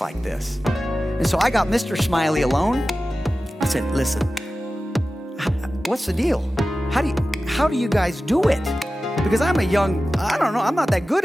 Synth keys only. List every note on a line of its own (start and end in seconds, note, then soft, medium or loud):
0.00 0.24 D#3 medium
0.00 0.25 A#3 medium
0.00 0.27 C#4 medium
0.00 0.25 F4 medium
0.00 0.26 F#4 medium
0.00 0.26 G#4 medium
0.65 3.58 G#2 medium
0.65 3.58 G#3 medium
0.65 3.59 A#3 medium
0.65 3.59 F#4 medium
0.65 0.75 C5 medium
0.75 3.63 C#5 medium
3.60 6.54 G#3 medium
3.60 6.54 C#4 medium
3.60 6.55 D#4 medium
3.60 6.55 F4 medium
3.65 6.56 C5 medium
6.57 9.13 C#3 medium
6.57 9.14 G#3 medium
6.57 9.14 D#4 medium
6.57 6.67 E4 medium
6.61 8.42 G#4 medium
6.67 9.16 F4 medium
8.66 8.81 G#4 medium
8.66 8.81 F5 medium
8.82 9.02 C5 medium
8.82 9.02 G#5 medium
9.03 9.18 G#4 medium
9.03 9.38 F5 medium
9.16 11.07 D#3 medium
9.16 11.07 C#4 medium
9.16 11.07 D#4 medium
9.16 11.07 F4 medium
9.16 11.07 F#4 medium
9.16 11.07 G#4 medium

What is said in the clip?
like this. And so I got Mr. Smiley alone. I said, listen, what's the deal? How do you, how do you guys do it? Because I'm a young, I don't know, I'm not that good